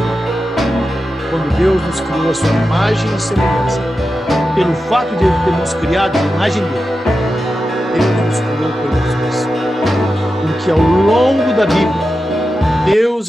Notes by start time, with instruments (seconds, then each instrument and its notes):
Already playing: fingered electric bass A#1, tonewheel organ C#4 E4 G4 C5, upright piano A4
0.26 upright piano A#4, ride
0.57 fingered electric bass C2, clean electric guitar A#2 G3 C#4 E4, upright piano G3 C#4 E4, snare, ride
0.88 ride
1.19 ride
1.50 fingered electric bass C#2, kick, ride
1.81 ride
2.12 ride
2.42 fingered electric bass A1, clean electric guitar A#2 G3 C#4 E4, snare, ride
2.74 ride
3.05 snare, ride
3.34 fingered electric bass B1, clean electric guitar E3 G3 E4, upright piano G3 B3 E4 A5, tonewheel organ B3 E4 G4 B4, kick, ride
3.38 clean electric guitar B3
3.67 upright piano E5, ride
3.97 upright piano D5, kick, ride
4.27 fingered electric bass D#2, clean electric guitar E3 G3 B3 E4, upright piano A5, snare, ride
4.60 upright piano E5, ride
4.91 upright piano D5, ride
5.17 upright piano G#5
5.21 fingered electric bass E2, upright piano A5, kick, ride
5.52 upright piano E5, ride
5.83 upright piano D5, kick, ride
6.13 fingered electric bass G2, clean electric guitar E3 G3 B3 E4, upright piano E5, snare, ride
6.45 ride
6.75 ride
7.05 clean electric guitar B2 F#3 A3 D#4, fingered electric bass B2, upright piano F#3 A3 D#4, tonewheel organ B3 D#4 F#4 A4, kick, ride
7.38 ride
7.69 ride
7.99 fingered electric bass A2, clean electric guitar B2 F#3 A3 D#4, upright piano F#3 A3 D#4, snare, ride
8.30 ride
8.62 ride
8.91 fingered electric bass B2, kick, ride
9.23 ride
9.54 ride
9.82 fingered electric bass G2, clean electric guitar B2 F#3 A3 D#4, snare, ride
10.15 ride
10.46 ride
10.75 fingered electric bass F#2, upright piano F#3 A3 D#4 A5, tonewheel organ A3 B3 D#4 F#4, kick, ride
11.08 upright piano D#5, ride
11.38 upright piano D#5, ride
11.67 fingered electric bass E2, clean electric guitar B2 F#3 A3 D#4, upright piano A5, snare, ride
12.00 upright piano D#5, ride
12.29 upright piano F#3 A3 D#4 D#5, ride
12.57 upright piano G#5
12.61 fingered electric bass D#2, upright piano A5, kick, ride